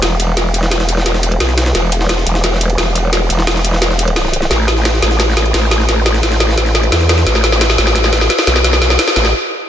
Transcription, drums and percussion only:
0.02 snare, closed hi-hat, ride
0.20 closed hi-hat, ride
0.37 snare, closed hi-hat, ride
0.54 closed hi-hat, ride
0.63 snare
0.71 snare, closed hi-hat, ride
0.80 snare
0.89 closed hi-hat, ride
0.97 snare
1.06 snare, closed hi-hat, ride
1.15 snare
1.23 closed hi-hat, ride
1.32 ride
1.40 snare, closed hi-hat, ride
1.49 snare
1.58 snare, closed hi-hat, ride
1.66 snare
1.75 snare, closed hi-hat, ride
1.92 closed hi-hat, ride
2.01 snare
2.09 snare, closed hi-hat, ride
2.18 snare
2.27 closed hi-hat, ride
2.35 snare
2.44 snare, closed hi-hat, ride
2.52 snare
2.61 closed hi-hat, ride
2.70 ride
2.78 snare, closed hi-hat, ride
2.95 closed hi-hat, ride
3.13 snare, closed hi-hat, ride
3.30 closed hi-hat, ride
3.39 snare
3.47 snare, closed hi-hat, ride
3.56 snare
3.64 closed hi-hat, ride
3.73 snare
3.82 snare, closed hi-hat, ride
3.90 snare
3.99 closed hi-hat, ride
4.08 ride
4.16 snare, closed hi-hat, ride
4.25 snare
4.33 closed hi-hat, ride
4.42 snare
4.51 snare, closed hi-hat, ride
4.68 snare, closed hi-hat, ride
4.77 snare
4.85 snare, closed hi-hat, ride
4.94 snare
5.02 snare, closed hi-hat, ride
5.11 snare
5.20 snare, closed hi-hat, ride
5.28 snare
5.37 snare, closed hi-hat, ride
5.46 ride
5.54 snare, closed hi-hat, ride
5.71 snare, closed hi-hat, ride
5.80 snare
5.89 snare, closed hi-hat, ride
6.06 snare, closed hi-hat, ride
6.14 snare
6.23 snare, closed hi-hat, ride
6.32 snare
6.40 snare, closed hi-hat, ride
6.49 snare
6.58 snare, closed hi-hat, ride
6.66 snare
6.75 snare, closed hi-hat, ride
6.83 ride
6.92 snare, closed hi-hat, ride
7.01 snare
7.09 snare, closed hi-hat, ride
7.18 snare
7.27 snare, closed hi-hat, ride
7.35 snare
7.44 snare, closed hi-hat, ride
7.52 snare
7.61 snare, closed hi-hat, ride
7.70 snare
7.78 snare, closed hi-hat, ride
7.87 snare
7.95 snare, closed hi-hat, ride
8.04 snare
8.13 snare, closed hi-hat, ride
8.21 snare
8.30 snare, closed hi-hat, ride
8.39 snare, ride
8.47 snare, closed hi-hat, ride
8.56 snare
8.64 snare, closed hi-hat, ride
8.73 snare
8.82 snare, closed hi-hat, ride
8.90 snare
8.99 snare, closed hi-hat, ride
9.08 snare
9.16 snare, closed hi-hat, ride
9.25 snare

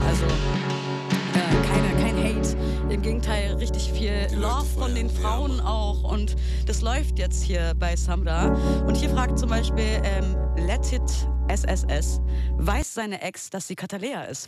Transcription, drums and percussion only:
0.13 snare
0.29 ride
0.54 snare
0.70 ride
1.10 snare, ride
1.34 snare, ride
1.51 snare, ride
1.74 snare, ride

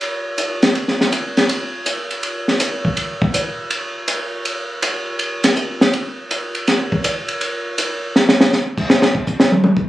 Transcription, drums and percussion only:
0.01 ride
0.38 hi-hat pedal, ride
0.62 snare, ride
0.75 ride
0.88 snare
1.01 snare
1.12 hi-hat pedal, ride
1.37 snare, ride
1.49 ride
1.86 hi-hat pedal, ride
2.11 ride
2.23 ride
2.48 snare
2.60 hi-hat pedal, ride
2.85 kick
2.97 ride
3.22 kick
3.34 hi-hat pedal, ride
3.71 ride
4.08 hi-hat pedal, ride
4.45 ride
4.82 hi-hat pedal, ride
5.19 ride
5.44 snare, ride
5.56 hi-hat pedal
5.81 snare
5.93 ride
6.31 hi-hat pedal, ride
6.55 ride
6.67 snare, ride
6.92 kick
7.04 hi-hat pedal, ride
7.28 ride
7.41 ride
7.78 hi-hat pedal, ride
8.16 snare
8.29 snare
8.41 snare
8.53 snare, hi-hat pedal
8.78 kick, crash
8.90 snare
9.02 snare
9.15 kick
9.27 kick, hi-hat pedal
9.40 snare
9.52 high tom
9.64 high tom
9.77 kick

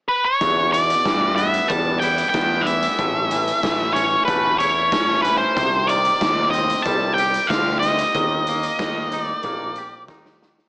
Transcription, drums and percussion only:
0.41 kick, closed hi-hat
0.74 closed hi-hat
0.90 closed hi-hat
1.06 kick, snare, closed hi-hat
1.38 closed hi-hat
1.54 closed hi-hat
1.70 kick, closed hi-hat
2.02 closed hi-hat
2.18 closed hi-hat
2.34 kick, snare, closed hi-hat
2.67 closed hi-hat
2.83 closed hi-hat
2.99 kick, closed hi-hat
3.31 closed hi-hat
3.48 closed hi-hat
3.63 kick, snare, closed hi-hat
3.96 closed hi-hat
4.28 kick, closed hi-hat
4.60 closed hi-hat
4.92 kick, snare, closed hi-hat
5.24 closed hi-hat
5.57 kick, closed hi-hat
5.89 closed hi-hat
6.05 closed hi-hat
6.21 kick, snare, closed hi-hat
6.53 closed hi-hat
6.70 closed hi-hat
6.85 kick, closed hi-hat
7.18 closed hi-hat
7.34 closed hi-hat
7.50 kick, snare, closed hi-hat
7.83 snare, closed hi-hat
7.98 closed hi-hat
8.15 kick, closed hi-hat
8.47 closed hi-hat
8.63 closed hi-hat
8.79 kick, snare, closed hi-hat
9.12 closed hi-hat
9.43 kick, closed hi-hat
9.75 closed hi-hat
10.08 kick, snare
10.26 snare
10.42 snare
10.58 snare

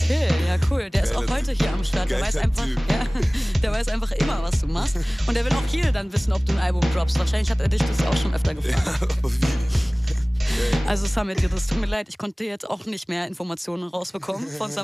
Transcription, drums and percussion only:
0.29 snare, closed hi-hat
0.62 kick, closed hi-hat
0.95 kick, closed hi-hat
1.13 closed hi-hat
1.28 snare, closed hi-hat
1.60 snare, closed hi-hat
1.93 snare, closed hi-hat
2.25 closed hi-hat
2.44 kick
2.58 closed hi-hat
2.77 snare
2.89 snare, closed hi-hat
3.22 kick, closed hi-hat
3.55 kick, closed hi-hat
3.74 closed hi-hat
3.88 closed hi-hat
4.20 snare, closed hi-hat
4.53 kick, closed hi-hat
4.86 closed hi-hat
5.19 open hi-hat
5.51 snare, closed hi-hat
5.83 kick, closed hi-hat
6.16 kick, closed hi-hat
6.35 closed hi-hat
6.49 snare, closed hi-hat
6.82 snare, closed hi-hat
7.15 snare, closed hi-hat
7.47 closed hi-hat
7.66 kick
7.80 snare, closed hi-hat
7.99 snare, closed hi-hat
8.12 snare, closed hi-hat
8.45 kick, closed hi-hat
8.77 kick, closed hi-hat
8.96 closed hi-hat
9.10 closed hi-hat
9.42 snare, closed hi-hat
9.75 kick, closed hi-hat
10.07 closed hi-hat
10.40 open hi-hat
10.72 snare, closed hi-hat
11.05 closed hi-hat
11.38 kick, closed hi-hat
11.57 closed hi-hat
11.71 snare, closed hi-hat

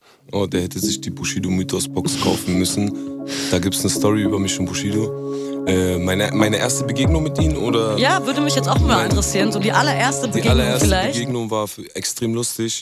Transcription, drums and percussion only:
0.19 closed hi-hat
0.53 closed hi-hat
0.61 closed hi-hat
1.04 closed hi-hat
1.26 closed hi-hat
1.39 closed hi-hat
1.47 closed hi-hat
1.69 closed hi-hat
1.90 closed hi-hat
2.24 closed hi-hat
2.33 closed hi-hat
2.75 closed hi-hat
2.97 closed hi-hat
3.10 closed hi-hat
3.18 closed hi-hat
3.40 closed hi-hat
3.61 closed hi-hat
3.96 closed hi-hat
4.04 closed hi-hat
4.47 closed hi-hat
4.69 closed hi-hat
4.81 closed hi-hat
4.90 closed hi-hat
5.11 closed hi-hat
5.33 closed hi-hat
5.67 closed hi-hat
5.76 closed hi-hat
6.18 closed hi-hat
6.40 closed hi-hat
6.53 closed hi-hat
6.62 closed hi-hat
6.83 closed hi-hat
7.04 kick, closed hi-hat
7.38 kick, closed hi-hat
7.47 closed hi-hat
7.90 closed hi-hat
8.11 closed hi-hat
8.24 closed hi-hat
8.33 closed hi-hat
8.54 closed hi-hat
8.76 kick, closed hi-hat
9.10 kick, closed hi-hat
9.19 closed hi-hat
9.61 closed hi-hat
9.83 closed hi-hat
9.96 closed hi-hat
10.04 closed hi-hat
10.26 closed hi-hat
10.47 kick, closed hi-hat
10.81 kick, closed hi-hat
10.90 closed hi-hat

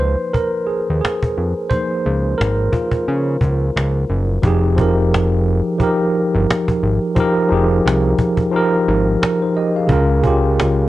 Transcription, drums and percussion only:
0.01 cajon slap
0.34 cajon bass, cajon slap
0.69 cajon slap
1.05 cajon slap
1.23 cajon bass
1.37 cajon slap
1.71 cajon bass
2.05 cajon slap
2.41 cajon slap
2.73 cajon bass
2.91 cajon bass
3.08 cajon slap
3.10 cajon slap
3.41 cajon bass
3.77 cajon slap
4.09 cajon slap
4.43 cajon bass
4.78 cajon bass
5.14 cajon slap
5.46 cajon slap
5.80 cajon bass, cajon slap
6.15 cajon slap
6.50 cajon slap
6.68 cajon bass
6.83 cajon slap
7.16 cajon bass
7.51 cajon slap
7.88 cajon slap
8.19 cajon bass
8.37 cajon bass
8.54 cajon slap
8.56 cajon slap
8.88 cajon slap
9.23 cajon slap
9.55 cajon slap
9.89 cajon bass
10.24 cajon bass
10.60 cajon slap

